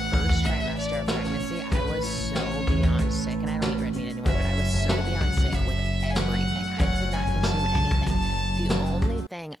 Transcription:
Already playing: A3 E4 B4 F#5
0.13 E2 B4, kick, shaker
0.29 kick, shaker
0.44 A1 A3 E5, kick, shaker
0.60 shaker
0.76 D5, shaker
0.93 shaker
1.08 C#4 C#5, snare, shaker
1.24 snare, shaker
1.40 C#4, shaker
1.56 shaker
1.72 A1 A3 B4, kick, shaker
1.87 shaker
2.03 E4 C#5, shaker
2.19 A1, shaker
2.35 C#4, snare, shaker
2.51 shaker
2.67 E2 B4, kick, shaker
2.83 kick, shaker
2.98 A1 A3, kick, shaker
3.14 shaker
3.30 shaker
3.47 shaker
3.62 C#4, snare, shaker
3.78 shaker
3.93 C#4, shaker
4.10 shaker
4.24 F#1 F#2 A3 C#4 F#4 A4 C5 E5, kick, shaker
4.34 C#5
4.42 shaker
4.57 C#4, shaker
4.73 F#1, shaker
4.89 F#3 F#5, snare, shaker
5.05 shaker
5.20 C#2 A4, kick, shaker
5.37 kick, shaker
5.52 F#1 F#2 E5, kick, shaker
5.68 shaker
5.84 shaker
6.00 shaker
6.01 shaker
6.10 G#5
6.15 F#3 F#5, snare, shaker
6.31 snare, shaker
6.47 A3, shaker
6.64 shaker
6.77 F#1 F#2 A3 C#4 F#4 A4 F#5, kick, shaker
6.81 C#5
6.95 shaker
7.11 C#4 G#5, shaker
7.27 F#1, shaker
7.43 F#3 A5, snare, shaker
7.59 shaker
7.75 C#2 A4, kick, shaker
7.91 kick, shaker
8.06 F#1 F#2 A5, kick, shaker
8.22 shaker
8.38 shaker
8.54 shaker
8.70 F#3, snare, shaker
8.86 shaker
9.02 A3, kick, shaker
9.17 shaker

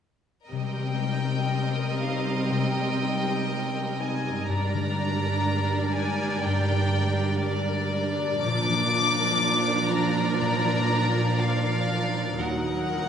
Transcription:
0.50 C3 G3 C4 A#4 D#5 G5
0.76 G3
1.01 D#4
1.26 C5
1.51 D#5
1.76 A#4
2.02 D#4 F5
2.27 C4
2.51 C3 G5
2.76 G3
3.01 D#4
3.24 C5
3.49 D#5
3.74 A#4
3.99 D#4 G#5
4.25 C4
4.47 G2 G3 D4 A#4 D5 A#5
4.73 D3
4.98 D4
5.23 A#4
5.48 D5
5.73 A#4
5.94 D4 G#5
6.21 A#3
6.43 G2 G5
6.70 D3
6.94 D4
7.19 A#4
7.41 D5
7.67 A#4
7.93 D4
8.18 A#3
8.42 A#2 F3 D4 A#4 D5 D6
8.69 F3
8.95 D4
9.19 A#4
9.43 D5
9.67 A#4
9.90 D4 A#5
10.15 A#3
10.38 A#2 A#5
10.64 F3
10.89 D4
11.13 A#4
11.38 D5 F5
11.63 A#4
11.88 D4
12.12 A#3
12.38 D#2 F#3 D#4 A#4 F#5
12.65 A#3
12.92 A#4

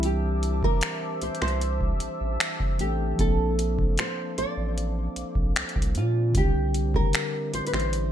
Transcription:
Already playing: C2 E3 G3 C4 D4 G4 C5 E5 A5 D6
0.03 G4, closed hi-hat
0.43 closed hi-hat
0.63 A#4, kick
0.81 finger snap, closed hi-hat
1.22 C2 C5 E6, closed hi-hat
1.35 closed hi-hat
1.42 C2 C5, finger snap
1.48 closed hi-hat
1.61 closed hi-hat
1.81 kick
2.00 A1, closed hi-hat
2.21 A1
2.40 finger snap, closed hi-hat
2.60 kick
2.79 A1 E3 A3 C4 D4 G4, closed hi-hat
2.83 A4
3.16 A#1 F3 A#3 F5 D6, kick, closed hi-hat
3.20 C4 D4 A4
3.24 A4
3.59 closed hi-hat
3.79 kick
3.98 C5, finger snap, closed hi-hat
4.38 A1 D5, closed hi-hat
4.57 A1
4.78 closed hi-hat
5.16 A#1, closed hi-hat
5.35 A#1, kick
5.46 C5
5.56 C2, finger snap, closed hi-hat
5.69 closed hi-hat
5.76 C2, kick
5.82 closed hi-hat
5.95 A#2 F4, closed hi-hat
6.32 C2 D3 G3 C4 E5 D6, kick, closed hi-hat
6.37 D3 D4 G4
6.74 closed hi-hat
6.94 A#4, kick
7.13 finger snap, closed hi-hat
7.53 A1 C5, closed hi-hat
7.67 B4, closed hi-hat
7.73 A1 C5, finger snap
7.80 closed hi-hat
7.93 closed hi-hat

